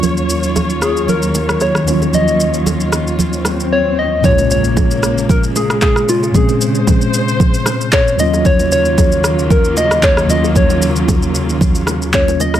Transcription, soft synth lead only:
X:1
M:4/4
L:1/8
Q:"Swing 16ths" 1/4=114
K:Bbm
V:1 name="Soft synth lead"
z3 A B2 d2 | e4 z2 d e | d d3 B A A F | A2 z4 d e |
d d3 B e d e | d2 z4 d e |]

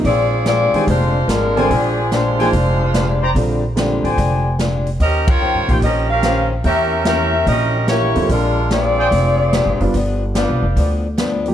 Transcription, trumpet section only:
X:1
M:4/4
L:1/8
Q:"Swing" 1/4=146
K:Bbmix
V:1 name="Trumpet section"
z3 [cdga] z3 [cdga]- | [cdga]2 z [cdga] z3 [cdgb] | z3 [cdga]3 z2 | z3 [c_dfg] z4 |
[B^c=eg]4- [Bceg] z3 | z3 [Acdg] z4 | z2 [G=Bdf]3 z3 |]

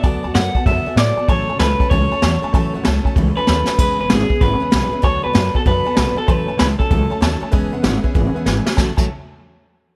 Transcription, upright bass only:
X:1
M:4/4
L:1/8
Q:"Swing" 1/4=192
K:A
V:1 name="Upright bass" clef=bass
D,, D,, F,, z F,, z A,, z | A,,, A,,, C,, z C,, z E,, z | A,,, A,,, C,, z C,, z ^D,, z | E,,, E,,, G,,, z G,,, z B,,, z |
D,, D,, F,, z F,, z B,,, z | A,,, A,,, C,, z C,, z ^D,, z | E,,, E,,, G,,, z G,,, z G,,, z | A,,, A,,, z6 |]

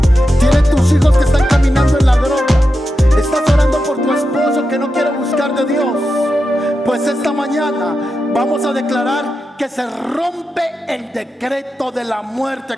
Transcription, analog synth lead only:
X:1
M:4/4
L:1/16
Q:1/4=122
K:Gm
V:1 name="Analog synth lead"
z c z d3 z3 c z g f z e z | z d z c3 z3 e z e c3 z | z d z f3 z2 f z2 d z4 | d12 z4 |
z16 |]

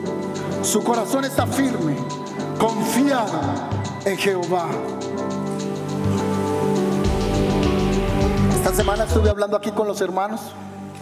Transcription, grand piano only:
X:1
M:4/4
L:1/16
Q:"Swing 16ths" 1/4=103
K:Dlyd
V:1 name="Grand piano"
[F,B,DEA]3 [F,B,DEA]6- [F,B,DEA] [F,B,DEB]6 | [=G,=CD=FA]3 [G,CDFA]8- [G,CDFA]3 z2 | [=G,=CDEA]3 [G,CDEA]6- [G,CDEA] [G,CDEB]6 | [F,B,DEA]3 [F,B,DEA]12- [F,B,DEA] |]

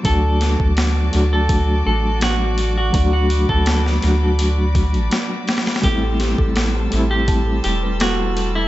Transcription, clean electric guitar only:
X:1
M:4/4
L:1/16
Q:1/4=83
K:Dmix
V:1 name="Clean electric guitar"
A4 z3 A3 A2 F3 F- | F F2 A2 z8 z3 | G4 z3 G3 G2 F3 E |]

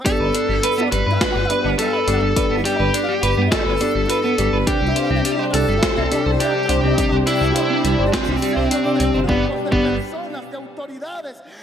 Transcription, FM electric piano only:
X:1
M:4/4
L:1/16
Q:1/4=104
K:G
V:1 name="FM electric piano"
[G,,B,DGd]8- [G,,B,DGd]2 [G,,B,DGd]4 [G,,B,DGd]2 | [G,,B,DGd]8- [G,,B,DGd]2 [G,,B,DGd]4 [B,DGd]2 | [C,CDGd]8- [C,CDGd]2 [C,CDGd]4 [C,CDGd]2 | [C,CDGd]8- [C,CDGd]2 z3 [C,CDGd]3 |
[B,DGd] z2 [B,DGd]2 z8 z3 |]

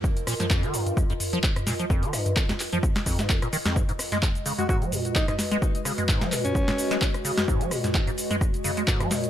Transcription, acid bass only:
X:1
M:4/4
L:1/16
Q:"Swing 16ths" 1/4=129
K:Ablyd
V:1 name="Acid bass" clef=bass
z2 B,, F, F,, E, G,,2 F,, F,, z F, z2 B,, F, | F,, E, G,,2 F,, F,, z F, z2 F,, A,, F,, B,, E, F,, | A,, A,, z A, z2 _D, A, A,, _G, B,,2 A,, A,, z A, | z2 _D, A, A,, _G, B,,2 A,, A,, z A, z2 D, A, |
A,, _G, B,,2 A,, A,, z A, z2 _D, A, A,, G, B,,2 |]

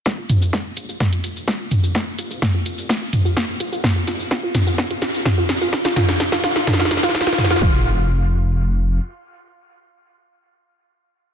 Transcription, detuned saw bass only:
X:1
M:4/4
L:1/16
Q:1/4=127
K:Eb
V:1 name="Detuned saw bass" clef=bass
B,,, z F,, B,,, B,,, z B,,, B,,, B,,, z B,,, B,,, B,,, z B,,, B,,, | C,, z G,,, C,, C,, z C,, C,, C,, z C,, C,, C,, z C,, C,, | z2 C,, F,,, F,,, z F,,, F,,, F,,, z F,,, F,,, z2 F,,, F,,, | E,,, z B,,, E,,, E,,, z E,,, E,,, z2 E,, E,,, E,,, z2 E,, |
F,,,12 z4 | z16 |]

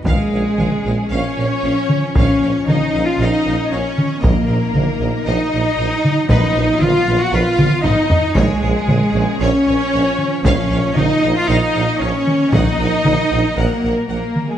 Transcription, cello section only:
X:1
M:4/4
L:1/16
Q:1/4=116
K:Dbmix
V:1 name="Cello section"
A,8 D8 | D4 E3 F E4 D4 | B,8 E8 | ^D4 F3 ^F =F4 D4 |
A,8 D8 | D4 E3 F E4 D4 | E8 B,4 B,3 A, |]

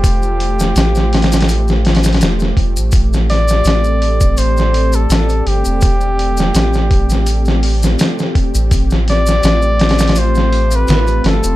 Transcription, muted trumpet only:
X:1
M:4/4
L:1/16
Q:"Swing 16ths" 1/4=83
K:Am
V:1 name="Muted trumpet"
G12- G2 z2 | z2 d6 c3 A3 G2- | G12- G2 z2 | z2 d6 c3 B3 A2 |]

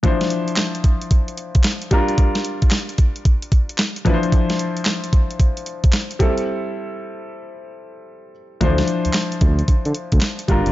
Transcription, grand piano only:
X:1
M:4/4
L:1/8
Q:"Swing 16ths" 1/4=112
K:Dm
V:1 name="Grand piano"
[F,DEc]6- [F,DEc] [G,DFB]- | [G,DFB]6- [G,DFB] [F,DE=Bc]- | [F,DE=Bc]6- [F,DEBc] [G,CEA]- | [G,CEA]6- [G,CEA] z |
[F,DEc]6- [F,DEc] [G,DFB] |]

